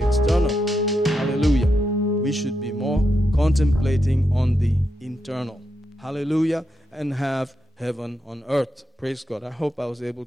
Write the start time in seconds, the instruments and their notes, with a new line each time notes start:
Already playing: fingered electric bass B1, ambient pad G#3 G#4
0.28 kick, closed hi-hat
0.49 closed hi-hat
0.67 closed hi-hat
0.88 closed hi-hat
1.05 snare, closed hi-hat
1.43 kick, closed hi-hat
1.63 kick
2.96 fingered electric bass F#1
3.34 fingered electric bass C#2
3.73 fingered electric bass F#1